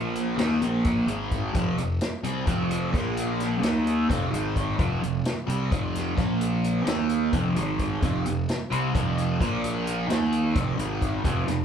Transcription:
0.00 0.35 A#1 medium
0.00 0.37 A#2 medium
0.00 0.38 F3 medium
0.00 0.37 A#3 loud
0.15 closed hi-hat medium
0.37 0.60 D#2 medium
0.37 0.60 D#3 medium
0.37 0.61 A#3 loud
0.37 0.61 D#4 medium
0.37 snare loud
0.37 closed hi-hat medium
0.62 1.05 A#1 medium
0.62 1.07 A#2 medium
0.62 1.07 F3 medium
0.62 1.08 A#3 loud
0.62 closed hi-hat medium
0.85 kick loud
0.85 closed hi-hat medium
1.06 1.50 G#1 medium
1.06 1.53 G#2 medium
1.06 1.53 D#3 medium
1.06 1.53 G#3 loud
1.06 closed hi-hat medium
1.31 kick medium
1.31 closed hi-hat medium
1.54 1.76 F1 medium
1.54 1.76 F2 loud
1.54 1.77 C3 medium
1.54 1.77 F3 loud
1.54 kick loud
1.54 closed hi-hat medium
1.77 1.99 F1 medium
1.77 1.96 F2 medium
1.77 1.96 C3 medium
1.77 closed hi-hat medium
2.01 snare loud
2.01 closed hi-hat medium
2.23 2.45 C2 medium
2.23 2.46 C3 medium
2.23 2.46 G3 medium
2.23 2.47 C4 medium
2.23 closed hi-hat medium
2.46 2.90 F1 medium
2.46 2.92 F2 medium
2.46 2.91 C3 medium
2.46 2.91 F3 medium
2.46 kick loud
2.46 closed hi-hat medium
2.71 closed hi-hat medium
2.92 3.59 A#1 medium
2.92 3.62 A#2 loud
2.92 3.62 F3 loud
2.92 3.62 A#3 loud
2.92 kick loud
2.92 closed hi-hat medium
2.96 snare soft
3.17 closed hi-hat medium
3.40 snare soft
3.40 closed hi-hat medium
3.62 4.05 D#2 medium
3.62 4.08 D#3 medium
3.62 4.08 A#3 medium
3.62 4.08 D#4 loud
3.62 snare loud
3.62 closed hi-hat medium
3.87 closed hi-hat medium
4.08 4.30 F1 medium
4.08 4.31 F2 medium
4.08 4.31 C3 medium
4.08 4.31 F3 medium
4.08 kick loud
4.08 closed hi-hat medium
4.31 4.75 G#1 medium
4.31 4.77 G#2 loud
4.31 4.77 D#3 medium
4.31 4.78 G#3 loud
4.31 closed hi-hat medium
4.56 kick medium
4.56 closed hi-hat medium
4.77 5.00 F1 medium
4.77 5.00 F2 medium
4.77 5.00 C3 loud
4.77 5.01 F3 loud
4.77 kick loud
4.77 closed hi-hat medium
5.01 5.23 F1 medium
5.01 5.19 F2 medium
5.01 5.20 C3 medium
5.01 closed hi-hat medium
5.25 snare loud
5.25 closed hi-hat medium
5.47 5.69 C2 loud
5.47 5.69 C3 medium
5.47 5.70 G3 medium
5.47 5.70 C4 loud
5.47 closed hi-hat medium
5.72 6.14 F1 loud
5.72 6.16 F2 medium
5.72 6.16 C3 loud
5.72 6.16 F3 loud
5.72 kick loud
5.72 closed hi-hat medium
5.95 snare soft
5.95 closed hi-hat medium
6.16 6.82 A#1 medium
6.16 6.86 A#2 medium
6.16 6.87 F3 medium
6.16 6.87 A#3 medium
6.16 kick medium
6.16 snare soft
6.16 closed hi-hat medium
6.41 closed hi-hat medium
6.64 closed hi-hat medium
6.86 7.29 D#2 medium
6.86 7.32 D#3 medium
6.86 7.32 A#3 loud
6.86 7.32 D#4 loud
6.86 snare loud
6.86 closed hi-hat medium
7.09 closed hi-hat medium
7.33 7.54 F1 medium
7.33 7.55 F2 medium
7.33 7.55 C3 medium
7.33 7.55 F3 loud
7.33 kick loud
7.33 closed hi-hat medium
7.56 7.99 G#1 medium
7.56 8.01 G#2 medium
7.56 8.01 D#3 medium
7.56 8.02 G#3 loud
7.56 closed hi-hat medium
7.79 kick medium
7.79 closed hi-hat medium
8.02 8.23 F1 medium
8.02 8.24 F2 medium
8.02 8.24 C3 loud
8.02 8.25 F3 loud
8.02 kick loud
8.02 closed hi-hat medium
8.25 8.48 F1 medium
8.25 8.43 F2 medium
8.25 8.44 C3 medium
8.25 closed hi-hat medium
8.49 snare loud
8.49 closed hi-hat medium
8.70 8.93 C2 medium
8.70 8.93 C3 medium
8.70 8.93 G3 medium
8.70 8.93 C4 loud
8.70 closed hi-hat medium
8.94 9.37 F1 medium
8.94 9.39 F2 medium
8.94 9.39 C3 medium
8.94 9.40 F3 medium
8.94 kick loud
8.94 closed hi-hat medium
9.18 closed hi-hat medium
9.40 10.05 A#1 medium
9.40 10.07 A#2 medium
9.40 10.08 F3 medium
9.40 10.07 A#3 loud
9.40 kick loud
9.40 closed hi-hat medium
9.64 closed hi-hat medium
9.87 closed hi-hat medium
10.07 10.52 D#2 medium
10.07 10.54 D#3 medium
10.07 10.54 A#3 medium
10.07 10.54 D#4 loud
10.07 snare loud
10.07 closed hi-hat medium
10.32 closed hi-hat medium
10.54 10.77 F1 loud
10.54 10.77 F2 medium
10.54 10.78 C3 loud
10.54 10.78 F3 medium
10.54 kick loud
10.54 closed hi-hat medium
10.77 11.20 G#1 medium
10.77 11.23 G#2 medium
10.77 11.23 D#3 loud
10.77 11.23 G#3 medium
10.77 closed hi-hat medium
11.02 kick medium
11.02 closed hi-hat medium
11.24 11.45 F1 loud
11.24 11.46 F2 medium
11.24 11.46 C3 medium
11.24 11.47 F3 loud
11.24 kick loud
11.24 closed hi-hat medium
11.47 11.65 F1 medium
11.47 11.65 F2 medium
11.47 11.65 C3 medium
11.47 snare soft
11.47 closed hi-hat medium

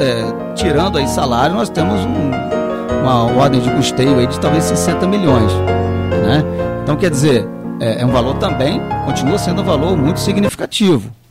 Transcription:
0.00 0.18 F3 medium
0.00 0.19 A#3 soft
0.00 0.19 F4 medium
0.00 0.22 C5 loud
0.21 0.57 F3 medium
0.21 0.58 A#3 medium
0.21 0.41 C#4 medium
0.21 0.41 F4 medium
0.21 0.41 A#4 medium
0.39 0.59 D#5 medium
0.59 0.99 D#1 medium
0.59 0.99 D#2 medium
0.59 0.79 A#4 medium
0.59 0.79 D#5 medium
0.59 0.79 F#5 loud
0.78 1.00 G#5 loud
0.99 1.37 F#3 medium
0.99 1.37 A#3 medium
0.99 1.37 D#4 medium
0.99 1.37 D#5 medium
0.99 1.37 F#5 medium
0.99 1.40 A#5 loud
1.38 1.74 F#3 medium
1.38 1.74 A#3 medium
1.38 1.75 D#4 medium
1.38 1.77 G#5 loud
1.76 2.15 F#1 medium
1.76 2.15 F#2 medium
1.76 1.95 A#4 loud
1.76 1.95 D#5 medium
1.76 1.95 F#5 loud
1.94 2.15 F5 medium
2.15 2.50 F#3 medium
2.15 2.51 A#3 medium
2.15 2.51 D#4 medium
2.15 2.35 D#5 loud
2.32 2.53 F5 loud
2.51 2.86 F#3 medium
2.51 2.87 A#3 medium
2.51 2.87 D#4 medium
2.51 2.70 F#4 medium
2.51 2.70 A#4 medium
2.51 2.71 D#5 loud
2.70 2.89 C#5 loud
2.89 3.28 D#1 medium
2.89 3.28 D#2 medium
2.89 3.26 F#4 medium
2.89 3.26 B4 medium
2.89 3.28 D#5 loud
3.28 3.65 F#3 medium
3.28 3.66 B3 medium
3.28 3.65 D#4 medium
3.28 3.66 B4 medium
3.28 3.66 D#5 loud
3.28 3.68 F#5 loud
3.67 4.04 F#3 medium
3.67 4.04 B3 medium
3.67 4.04 D#4 medium
3.67 4.07 F5 loud
4.06 4.46 F1 medium
4.06 4.46 F2 loud
4.06 4.45 A4 loud
4.06 4.44 C5 loud
4.06 4.45 D#5 loud
4.45 4.86 F3 medium
4.45 4.86 A3 medium
4.45 4.86 C4 medium
4.45 4.67 C5 loud
4.45 4.65 D#5 loud
4.45 4.68 F#5 loud
4.67 4.89 D#5 loud
4.88 5.25 F3 medium
4.88 5.25 A3 medium
4.88 5.26 C4 medium
4.88 5.26 A4 loud
4.88 5.26 C5 medium
4.88 5.28 F5 loud
5.27 5.68 F#1 medium
5.27 5.68 F#2 medium
5.27 5.66 F#4 loud
5.27 5.66 A#4 loud
5.27 5.67 C#5 loud
5.67 6.10 F3 medium
5.67 6.10 A#3 medium
5.67 6.10 A#4 loud
5.67 6.10 C#5 medium
5.67 6.13 F5 loud
6.11 6.58 F1 medium
6.11 6.58 F2 medium
6.11 6.56 F3 medium
6.11 6.56 A3 medium
6.11 6.56 C4 medium
6.11 6.56 F4 medium
6.11 6.56 A4 medium
6.11 6.57 C5 loud
6.59 7.10 A#1 medium
6.59 7.10 A#2 medium
6.59 7.08 F4 medium
6.59 7.11 C5 loud
7.11 7.59 F3 medium
7.11 7.59 A#3 medium
7.11 7.60 C#4 medium
7.11 7.20 A#4 medium
7.22 7.30 C5 medium
7.28 7.62 A#4 medium
7.63 8.06 F3 medium
7.63 8.06 A#3 medium
7.63 8.06 C#4 medium
8.08 8.29 C#1 medium
8.08 8.29 C#2 medium
8.08 8.29 C#5 loud
8.28 8.49 F3 medium
8.28 8.49 G#3 medium
8.28 8.49 C#4 medium
8.28 8.50 D#5 medium
8.49 8.71 C#1 medium
8.49 8.71 C#2 medium
8.49 8.90 F5 loud
8.71 8.89 F3 medium
8.71 8.89 G#3 medium
8.71 8.90 C#4 medium
8.91 9.11 C#1 medium
8.91 9.10 C#2 medium
8.91 9.10 G#5 loud
9.09 9.28 F3 medium
9.09 9.28 G#3 medium
9.09 9.28 C#4 medium
9.09 9.29 F#5 loud
9.27 9.47 C#1 medium
9.27 9.47 C#2 medium
9.27 9.66 F5 loud
9.49 9.66 F#3 medium
9.49 9.66 A#3 medium
9.49 9.66 D#4 medium
9.66 9.87 C#1 medium
9.66 9.87 C#2 medium
9.66 10.25 D#5 medium
9.88 10.05 F#3 medium
9.88 10.05 A#3 medium
9.88 10.06 D#4 medium
10.07 10.25 C#1 medium
10.07 10.25 C#2 medium
10.27 10.43 F#3 medium
10.27 10.43 A#3 medium
10.27 10.44 D#4 medium
10.45 10.49 C5 loud

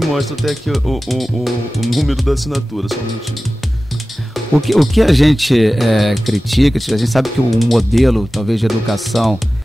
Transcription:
0.02 snare loud
0.02 closed hi-hat medium
0.20 mid tom medium
0.20 tambourine soft
0.38 closed hi-hat medium
0.38 mid tom medium
0.48 tambourine medium
0.57 closed hi-hat soft
0.66 mid tom medium
0.74 kick loud
0.74 closed hi-hat medium
0.84 mid tom medium
1.02 closed hi-hat soft
1.02 tambourine soft
1.11 closed hi-hat medium
1.11 mid tom medium
1.20 tambourine soft
1.29 mid tom medium
1.47 snare loud
1.47 closed hi-hat medium
1.47 tambourine medium
1.56 mid tom medium
1.74 closed hi-hat soft
1.74 mid tom medium
1.83 closed hi-hat medium
1.92 tambourine medium
1.95 tambourine medium
1.97 tambourine soft
1.99 kick medium
1.99 closed hi-hat soft
1.99 mid tom medium
1.99 tambourine soft
2.19 kick loud
2.19 closed hi-hat medium
2.37 mid tom medium
2.55 closed hi-hat medium
2.55 mid tom medium
2.82 mid tom medium
2.91 snare loud
2.91 closed hi-hat medium
3.00 mid tom medium
3.09 tambourine soft
3.27 closed hi-hat medium
3.27 mid tom medium
3.37 tambourine medium
3.45 closed hi-hat soft
3.45 mid tom medium
3.63 kick loud
3.63 closed hi-hat medium
3.73 mid tom medium
3.91 mid tom medium
3.91 tambourine soft
4.00 closed hi-hat medium
4.09 tambourine soft
4.18 mid tom medium
4.36 snare loud
4.36 closed hi-hat medium
4.36 mid tom medium
4.36 tambourine medium
4.64 closed hi-hat soft
4.64 mid tom medium
4.72 closed hi-hat medium
4.82 mid tom medium
4.82 tambourine medium
4.90 kick medium
4.90 closed hi-hat soft
5.08 kick loud
5.08 closed hi-hat medium
5.08 mid tom medium
5.27 mid tom medium
5.45 closed hi-hat medium
5.54 mid tom medium
5.72 mid tom medium
5.81 snare loud
5.81 closed hi-hat medium
5.99 mid tom soft
5.99 tambourine soft
6.17 closed hi-hat medium
6.17 mid tom medium
6.26 tambourine medium
6.35 closed hi-hat soft
6.44 mid tom medium
6.53 kick loud
6.53 closed hi-hat medium
6.63 mid tom medium
6.80 tambourine soft
6.89 closed hi-hat medium
6.89 mid tom soft
6.98 tambourine soft
7.07 mid tom medium
7.25 snare loud
7.25 closed hi-hat medium
7.25 tambourine medium
7.35 mid tom medium
7.53 closed hi-hat soft
7.53 mid tom medium
7.61 closed hi-hat medium
7.71 tambourine medium
7.79 kick medium
7.79 closed hi-hat soft
7.79 mid tom soft
7.98 kick loud
7.98 closed hi-hat medium
8.16 mid tom medium
8.34 closed hi-hat medium
8.34 mid tom medium
8.61 mid tom medium
8.70 snare loud
8.70 closed hi-hat medium
8.79 mid tom medium
8.88 tambourine soft
9.06 closed hi-hat medium
9.06 mid tom medium
9.15 tambourine medium
9.24 closed hi-hat soft
9.24 mid tom medium
9.42 kick loud
9.42 closed hi-hat medium
9.51 mid tom medium

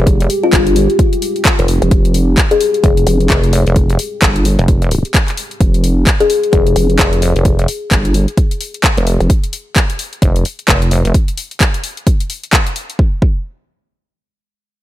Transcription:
0.00 0.28 F1 loud
0.00 7.41 G#3 medium
0.00 7.41 C4 medium
0.00 7.41 G4 medium
0.07 kick loud
0.07 closed hi-hat medium
0.20 closed hi-hat medium
0.30 open hi-hat loud
0.44 0.76 F4 medium
0.53 0.87 G1 loud
0.53 kick loud
0.53 clap loud
0.53 closed hi-hat medium
0.67 closed hi-hat medium
0.76 open hi-hat loud
0.90 closed hi-hat soft
0.99 kick loud
0.99 closed hi-hat medium
1.13 closed hi-hat medium
1.22 open hi-hat loud
1.36 closed hi-hat soft
1.45 kick loud
1.45 clap loud
1.45 closed hi-hat medium
1.59 1.80 F1 loud
1.59 closed hi-hat medium
1.68 open hi-hat loud
1.82 1.90 F1 medium
1.82 closed hi-hat soft
1.91 2.36 F1 loud
1.91 kick loud
1.91 closed hi-hat medium
2.05 closed hi-hat medium
2.14 open hi-hat loud
2.37 kick loud
2.37 clap loud
2.37 closed hi-hat medium
2.51 2.61 G#4 medium
2.51 closed hi-hat medium
2.61 open hi-hat loud
2.74 closed hi-hat soft
2.84 3.05 F1 loud
2.84 kick loud
2.84 closed hi-hat medium
2.97 closed hi-hat medium
3.07 3.28 F1 loud
3.07 open hi-hat loud
3.20 closed hi-hat soft
3.30 3.64 F1 loud
3.30 kick loud
3.30 clap loud
3.30 closed hi-hat medium
3.44 closed hi-hat medium
3.53 open hi-hat loud
3.67 3.98 F1 loud
3.67 closed hi-hat soft
3.76 kick loud
3.76 closed hi-hat medium
3.90 closed hi-hat medium
3.99 open hi-hat loud
4.22 4.57 G1 loud
4.22 kick loud
4.22 clap loud
4.22 closed hi-hat medium
4.36 closed hi-hat medium
4.45 open hi-hat loud
4.59 5.03 F1 loud
4.59 closed hi-hat soft
4.68 kick loud
4.68 closed hi-hat medium
4.82 closed hi-hat medium
4.91 open hi-hat loud
5.05 closed hi-hat soft
5.14 kick loud
5.14 clap loud
5.14 closed hi-hat medium
5.28 clap soft
5.28 closed hi-hat medium
5.37 open hi-hat loud
5.51 closed hi-hat soft
5.61 6.05 F1 loud
5.61 kick loud
5.61 closed hi-hat medium
5.74 closed hi-hat medium
5.84 open hi-hat loud
6.07 kick loud
6.07 clap loud
6.07 closed hi-hat medium
6.20 6.31 G#4 medium
6.20 closed hi-hat medium
6.30 open hi-hat loud
6.43 closed hi-hat soft
6.53 6.74 F1 loud
6.53 kick loud
6.53 closed hi-hat medium
6.67 closed hi-hat medium
6.76 6.98 F1 loud
6.76 open hi-hat loud
6.90 closed hi-hat soft
6.99 7.34 F1 loud
6.99 kick loud
6.99 clap loud
6.99 closed hi-hat medium
7.13 closed hi-hat medium
7.22 open hi-hat loud
7.36 7.67 F1 loud
7.36 closed hi-hat soft
7.45 kick loud
7.45 closed hi-hat medium
7.59 closed hi-hat medium
7.68 open hi-hat loud
7.91 8.26 G1 loud
7.91 kick loud
7.91 clap loud
7.91 closed hi-hat medium
8.05 closed hi-hat medium
8.14 open hi-hat loud
8.28 closed hi-hat soft
8.37 kick loud
8.37 closed hi-hat medium
8.51 closed hi-hat medium
8.61 open hi-hat loud
8.74 closed hi-hat soft
8.84 kick loud
8.84 clap loud
8.84 closed hi-hat medium
8.97 9.18 F1 loud
8.97 closed hi-hat medium
9.07 open hi-hat loud
9.20 9.28 F1 medium
9.20 closed hi-hat soft
9.30 kick loud
9.30 closed hi-hat medium
9.44 closed hi-hat medium
9.53 open hi-hat loud
9.76 kick loud
9.76 clap loud
9.76 closed hi-hat medium
9.90 closed hi-hat medium
9.99 open hi-hat loud
10.13 closed hi-hat soft
10.22 10.44 F1 loud
10.22 kick loud
10.22 closed hi-hat medium
10.36 closed hi-hat medium
10.45 open hi-hat loud
10.59 closed hi-hat soft
10.68 11.03 F1 loud
10.68 kick loud
10.68 clap loud
10.68 closed hi-hat medium
10.82 closed hi-hat medium
10.91 open hi-hat loud
11.05 11.13 F1 loud
11.05 closed hi-hat soft
11.14 kick loud
11.14 closed hi-hat medium
11.28 closed hi-hat medium
11.38 open hi-hat loud
11.51 closed hi-hat soft
11.61 kick loud
11.61 clap loud
11.61 closed hi-hat medium
11.74 closed hi-hat medium
11.84 open hi-hat loud
11.97 closed hi-hat soft
12.07 kick loud
12.07 closed hi-hat medium
12.20 closed hi-hat medium
12.30 open hi-hat loud
12.43 closed hi-hat soft
12.53 kick loud
12.53 clap loud
12.53 closed hi-hat medium
12.67 closed hi-hat medium
12.76 open hi-hat loud
12.90 closed hi-hat soft
12.99 kick loud
13.22 kick loud

